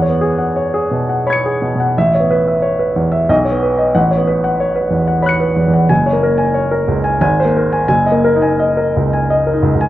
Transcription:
0.00 1.90 E2 soft
0.00 0.31 C#5 soft
0.00 0.14 F#5 medium
0.09 0.46 B3 soft
0.21 0.49 G#4 soft
0.38 0.66 F#5 soft
0.56 0.84 C#5 soft
0.74 1.01 G#4 soft
0.91 1.19 B2 soft
1.09 1.37 F#5 soft
1.26 1.54 C#5 soft
1.26 1.92 B5 soft
1.26 1.94 G#6 soft
1.33 1.95 C#7 soft
1.46 1.72 G#4 soft
1.62 1.74 B2 soft
1.75 1.97 B2 soft
1.80 1.96 F#5 soft
1.98 3.27 A1 soft
1.98 2.24 E5 medium
2.15 2.41 C#5 soft
2.20 2.55 B3 soft
2.31 2.57 B4 soft
2.48 2.74 E5 soft
2.62 2.89 C#5 soft
2.79 3.06 B4 soft
2.96 3.23 E2 soft
3.12 3.29 E5 soft
3.29 3.92 B1 medium
3.29 3.56 D#5 medium
3.45 3.71 C#5 soft
3.51 3.86 B3 soft
3.63 3.88 B4 soft
3.78 3.95 D#5 soft
3.95 5.86 A1 medium
3.95 4.20 F#5 medium
4.11 4.36 C#5 soft
4.17 4.50 B3 soft
4.27 4.52 B4 soft
4.44 4.68 F#5 soft
4.60 4.84 C#5 soft
4.76 5.00 B4 soft
4.90 5.16 E2 soft
5.08 5.33 F#5 soft
5.22 5.49 C#5 soft
5.22 5.86 B5 soft
5.22 5.88 F#6 soft
5.29 5.89 C#7 soft
5.40 5.67 B4 soft
5.56 5.66 E2 soft
5.67 5.90 E2 soft
5.73 5.90 F#5 soft
5.89 7.18 F#1 soft
5.89 6.15 G#5 medium
6.06 6.32 C#5 soft
6.13 6.46 A#3 soft
6.23 6.48 A#4 soft
6.38 6.64 G#5 soft
6.54 6.81 C#5 soft
6.71 6.98 A#4 soft
6.88 7.15 C#2 soft
7.04 7.20 G#5 soft
7.21 7.86 G#1 medium
7.21 7.48 G#5 medium
7.40 7.66 C5 soft
7.45 7.80 A#3 soft
7.57 7.82 A#4 soft
7.72 7.87 G#5 soft
7.88 9.89 F#1 medium
7.88 8.15 G#5 medium
8.06 8.33 D#5 soft
8.12 8.48 A#3 soft
8.24 8.51 A#4 soft
8.36 8.73 D#4 soft
8.42 8.69 G#5 soft
8.60 8.87 D#5 soft
8.77 9.05 A#4 soft
8.97 9.23 C#2 soft
9.13 9.40 G#5 soft
9.30 9.57 D#5 soft
9.47 9.73 A#4 soft
9.53 9.89 D#4 soft
9.62 9.73 C#2 soft
9.75 9.89 C#2 soft
9.81 9.89 G#5 soft

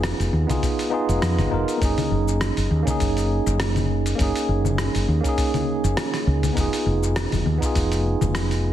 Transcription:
0.00 0.12 F1 medium
0.00 0.47 B3 medium
0.00 0.48 D#4 medium
0.00 0.49 F4 medium
0.00 0.51 G#4 medium
0.00 cross-stick loud
0.00 open hi-hat medium
0.04 shaker medium
0.20 0.29 F1 medium
0.20 open hi-hat soft
0.20 shaker soft
0.33 0.44 D#2 medium
0.47 0.88 B3 medium
0.47 0.89 D#4 medium
0.47 0.90 F4 medium
0.47 0.90 G#4 medium
0.47 kick loud
0.47 open hi-hat soft
0.47 low conga medium
0.47 shaker medium
0.62 kick loud
0.62 open hi-hat medium
0.62 shaker medium
0.79 open hi-hat soft
0.79 shaker soft
0.90 1.47 B3 medium
0.90 1.48 D#4 medium
0.90 1.49 F4 medium
0.94 1.49 G#4 loud
1.09 1.18 F1 medium
1.09 open hi-hat soft
1.09 shaker medium
1.22 1.40 F2 medium
1.22 cross-stick loud
1.22 open hi-hat medium
1.22 shaker medium
1.38 1.48 G#1 medium
1.38 cross-stick soft
1.38 open hi-hat soft
1.38 low conga medium
1.38 shaker soft
1.50 1.63 F1 medium
1.50 1.77 B3 medium
1.50 1.78 D#4 medium
1.50 1.79 F4 medium
1.50 1.79 A#4 medium
1.68 open hi-hat soft
1.68 shaker medium
1.77 1.93 F#1 medium
1.77 2.81 A#3 medium
1.77 2.82 C#4 medium
1.77 kick loud
1.82 2.84 D#4 medium
1.82 2.85 G#4 medium
1.82 open hi-hat medium
1.82 shaker medium
1.98 open hi-hat soft
1.98 low conga medium
1.98 shaker soft
2.11 2.50 F#1 medium
2.28 shaker medium
2.41 cross-stick medium
2.41 open hi-hat medium
2.41 shaker medium
2.57 2.67 F#1 medium
2.57 open hi-hat soft
2.57 shaker soft
2.71 2.82 D#2 medium
2.83 4.14 A#3 medium
2.83 4.15 C#4 medium
2.83 kick loud
2.87 4.16 D#4 medium
2.87 4.18 G#4 medium
2.87 open hi-hat soft
2.87 low conga medium
2.87 shaker medium
3.00 3.39 F#1 medium
3.00 kick loud
3.00 open hi-hat medium
3.00 shaker medium
3.17 open hi-hat soft
3.17 shaker soft
3.46 4.13 F#1 loud
3.46 shaker medium
3.60 cross-stick medium
3.60 open hi-hat medium
3.60 shaker medium
3.76 open hi-hat soft
3.76 low conga medium
3.76 shaker soft
4.06 open hi-hat soft
4.06 shaker medium
4.15 4.31 F#1 medium
4.15 5.19 A#3 medium
4.15 5.20 C#4 medium
4.15 kick loud
4.15 open hi-hat medium
4.20 5.21 D#4 medium
4.20 5.23 G#4 medium
4.20 shaker medium
4.36 open hi-hat soft
4.36 shaker soft
4.49 4.87 F#1 medium
4.65 low conga medium
4.65 shaker medium
4.78 cross-stick medium
4.78 open hi-hat medium
4.78 shaker medium
4.95 5.04 F#1 medium
4.95 open hi-hat soft
4.95 shaker soft
5.08 5.20 D#2 medium
5.21 6.52 A#3 medium
5.21 6.53 C#4 medium
5.21 kick medium
5.21 open hi-hat soft
5.25 6.54 D#4 medium
5.25 6.55 G#4 medium
5.25 shaker medium
5.38 kick loud
5.38 open hi-hat medium
5.38 shaker medium
5.54 open hi-hat soft
5.54 low conga medium
5.54 shaker soft
5.84 5.93 F#1 medium
5.84 shaker medium
5.97 cross-stick medium
5.97 open hi-hat medium
5.97 shaker medium
6.14 cross-stick soft
6.14 open hi-hat soft
6.14 shaker soft
6.27 6.49 C#2 medium
6.43 open hi-hat soft
6.43 low conga medium
6.43 shaker medium
6.53 6.68 F1 medium
6.53 7.56 B3 medium
6.53 7.58 D#4 medium
6.53 kick loud
6.53 open hi-hat medium
6.57 7.59 F4 medium
6.57 7.60 G#4 medium
6.57 shaker medium
6.73 open hi-hat soft
6.73 shaker soft
6.86 7.25 F1 medium
7.03 shaker medium
7.16 cross-stick loud
7.16 open hi-hat medium
7.16 shaker medium
7.32 7.42 F1 medium
7.32 open hi-hat soft
7.32 low conga medium
7.32 shaker soft
7.46 7.57 D#2 medium
7.58 8.73 B3 medium
7.58 8.73 D#4 medium
7.58 kick loud
7.62 8.73 F4 medium
7.62 8.73 G#4 medium
7.62 open hi-hat soft
7.62 shaker medium
7.75 8.14 F1 medium
7.75 kick loud
7.75 open hi-hat medium
7.75 shaker soft
7.92 open hi-hat soft
7.92 shaker soft
8.21 8.73 F1 loud
8.21 low conga medium
8.21 shaker medium
8.35 cross-stick medium
8.35 open hi-hat medium
8.35 shaker soft
8.51 open hi-hat soft
8.51 shaker soft

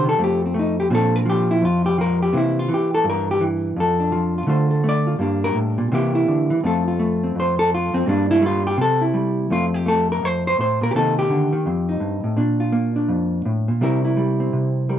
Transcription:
0.00 0.17 C3 medium
0.00 0.18 G4 soft
0.05 0.18 D#3 medium
0.05 0.20 A4 medium
0.18 0.90 F2 medium
0.18 0.53 A3 soft
0.18 0.46 C4 soft
0.24 0.44 G4 medium
0.46 0.57 C4 medium
0.54 0.89 A3 medium
0.59 0.79 D#4 medium
0.80 0.92 G4 medium
0.90 1.62 A#2 medium
0.90 1.24 F3 medium
0.90 2.34 C4 medium
0.90 1.50 D4 medium
0.95 1.16 A4 medium
1.16 1.27 A#4 loud
1.25 1.97 F3 medium
1.30 1.50 G4 medium
1.51 1.63 E4 medium
1.62 2.33 F2 medium
1.62 1.85 F4 medium
1.86 1.98 G4 medium
1.98 2.32 F3 medium
1.98 2.22 A#4 medium
2.22 2.34 G4 medium
2.33 2.69 C3 medium
2.33 2.67 E3 soft
2.33 3.75 A#3 soft
2.37 2.58 E4 medium
2.59 2.71 F4 loud
2.68 3.39 E3 medium
2.74 2.94 G4 medium
2.94 3.06 A4 loud
3.04 3.74 G2 medium
3.10 3.30 A#4 medium
3.31 3.42 G4 loud
3.41 3.75 E3 medium
3.76 4.46 F2 medium
3.76 4.37 A4 medium
4.00 4.47 D4 soft
4.12 4.46 F3 medium
4.38 4.47 F4 medium
4.47 5.17 D3 medium
4.47 4.82 A3 medium
4.47 5.06 F4 medium
4.47 4.70 A4 soft
4.47 4.85 C5 soft
4.71 5.18 A4 medium
4.84 5.18 A3 medium
4.89 5.44 D5 loud
5.07 5.18 F4 soft
5.19 5.54 G2 medium
5.19 5.92 G3 soft
5.19 5.90 A#3 medium
5.19 5.90 D4 medium
5.44 5.56 A#4 loud
5.55 5.78 A2 medium
5.78 5.91 A#2 medium
5.92 6.27 C3 medium
5.92 6.49 E3 medium
5.92 6.62 A#3 medium
5.92 6.14 E4 medium
5.92 6.66 G4 medium
6.15 6.62 E4 medium
6.28 6.50 D3 medium
6.50 6.63 E3 medium
6.64 7.34 F2 medium
6.64 6.98 A3 medium
6.64 7.22 C4 medium
6.64 6.87 F4 medium
6.64 7.36 A4 medium
6.88 7.73 F4 soft
6.99 8.05 A3 medium
7.24 7.93 C4 soft
7.35 7.92 F2 medium
7.40 7.59 C5 medium
7.59 7.71 A4 loud
7.74 7.95 F4 medium
7.94 8.06 F2 medium
7.94 8.07 C4 medium
8.07 8.77 G2 medium
8.07 8.40 G3 medium
8.07 8.77 A#3 medium
8.07 8.30 D4 medium
8.31 8.43 E4 loud
8.41 8.76 G3 medium
8.46 8.66 F4 medium
8.67 8.79 G4 loud
8.77 9.48 C3 medium
8.81 9.02 A4 loud
9.01 9.48 E4 medium
9.14 9.48 G3 medium
9.50 10.22 F2 medium
9.50 9.85 A3 soft
9.50 10.95 C4 medium
9.50 9.65 F4 medium
9.74 10.22 G4 medium
9.86 10.92 A3 medium
9.86 10.09 A4 medium
10.12 10.25 A#4 medium
10.23 10.58 F2 medium
10.23 10.46 C5 loud
10.47 10.59 C5 loud
10.59 10.80 A2 medium
10.59 10.82 C5 loud
10.81 10.94 A#2 medium
10.81 10.91 A#4 loud
10.91 11.29 C3 medium
10.91 10.94 G4 medium
10.95 11.51 D#3 soft
10.95 11.65 A#3 soft
10.95 11.65 D#4 soft
10.95 11.17 A4 medium
11.19 12.25 G4 medium
11.30 11.52 D3 medium
11.53 11.65 D#3 medium
11.66 12.00 F2 medium
11.66 12.37 C4 soft
11.89 12.36 D#4 soft
12.00 12.23 G2 medium
12.24 12.37 A2 medium
12.37 13.09 A#2 medium
12.37 12.95 D4 medium
12.60 13.79 F4 medium
12.72 13.79 A#3 medium
12.96 13.79 D4 medium
13.08 13.44 F2 medium
13.45 13.68 A2 medium
13.68 13.81 A#2 medium
13.81 14.52 C3 medium
13.81 14.16 G3 medium
13.81 14.40 C4 medium
13.81 14.03 E4 medium
13.81 14.89 A#4 medium
14.05 14.99 E4 medium
14.17 14.88 G3 medium
14.40 14.99 C4 medium
14.53 14.99 C3 medium
14.89 14.99 G3 medium
14.89 14.99 A#4 medium

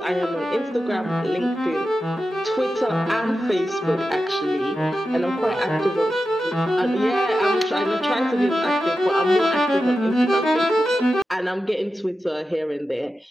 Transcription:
0.06 0.23 F#4 soft
0.23 0.40 E4 soft
0.38 0.56 D4 soft
0.56 0.75 C#4 soft
0.74 0.92 B3 soft
0.92 1.09 A3 soft
1.06 1.24 E3 medium
1.27 1.42 F#4 soft
1.42 1.57 B3 soft
1.58 1.73 C4 soft
1.74 1.89 G4 soft
1.87 2.02 A4 soft
2.04 2.18 E3 medium
2.20 2.34 F#4 soft
2.34 2.48 G4 soft
2.47 2.62 A4 soft
2.62 2.77 G4 soft
2.78 2.93 A4 soft
2.91 3.07 E3 medium
3.09 3.23 E4 soft
3.25 3.39 A3 soft
3.41 3.55 B3 soft
3.54 3.69 F#4 soft
3.70 3.84 G4 soft
3.85 3.99 E3 medium
3.99 4.14 E4 soft
4.13 4.29 F#4 soft
4.29 4.45 G4 soft
4.46 4.62 F#4 soft
4.61 4.77 G4 soft
4.77 4.93 D#3 medium
4.95 5.09 G4 medium
5.08 5.24 B3 soft
5.25 5.39 C4 soft
5.40 5.54 A4 medium
5.56 5.70 B4 medium
5.70 5.83 D#3 medium
5.81 5.97 G4 soft
5.98 6.12 A4 medium
6.13 6.27 B4 medium
6.28 6.42 A4 medium
6.42 6.56 B4 medium
6.55 6.70 E3 medium
6.69 6.84 F#4 medium
6.84 6.99 B3 medium
6.99 7.14 C4 medium
7.14 7.29 G4 medium
7.30 7.44 A4 medium
7.43 7.58 G4 medium
7.56 7.72 F#4 medium
7.73 7.88 D4 medium
7.88 8.04 E4 medium
8.03 8.19 D4 medium
8.18 8.34 C4 medium
8.34 8.50 B3 medium
8.52 8.66 E4 medium
8.67 8.82 D4 medium
8.83 8.97 E4 medium
8.99 9.12 F#4 medium
9.12 9.26 G4 medium
9.26 9.40 F#4 medium
9.41 9.55 E4 medium
9.56 9.70 D4 medium
9.70 9.84 C#4 medium
9.83 9.98 B3 medium
9.99 10.13 A3 medium
10.13 10.27 B3 medium
10.29 10.43 G4 medium
10.45 10.58 D#4 medium
10.58 10.72 E4 medium
10.72 10.86 A4 medium
10.88 11.02 B4 medium
11.02 11.16 B3 medium
11.16 11.22 G4 medium

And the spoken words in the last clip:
I am on Instagram, LinkedIn, Twitter, and Facebook actually, and I'm quite wow. active on. Uh, yeah, I'm trying. I try to be as active, but I'm more active on Instagram, Facebook, and I'm getting Twitter here and there.